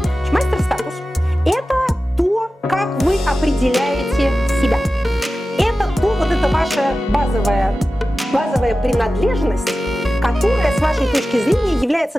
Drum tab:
CC |----------------|x---------------|----------------|----------------|
HH |x-x-x-x-x-x-----|x---x---x-x-x-x-|x---x---x-x-x-x-|x---x---x-x-x-x-|
CP |----------------|----x-------x---|----x-------x---|----x-------x---|
SD |----r-----------|-----------r----|-----------r----|-----------r----|
BD |o--o------o-----|o---------o---o-|o--o------o---o-|o---------o---o-|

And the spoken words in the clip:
Мастер-статус– это то, как вы определяете себя. Это то, вот это ваша базовая, базовая принадлежность, которая, с вашей точки зрения, является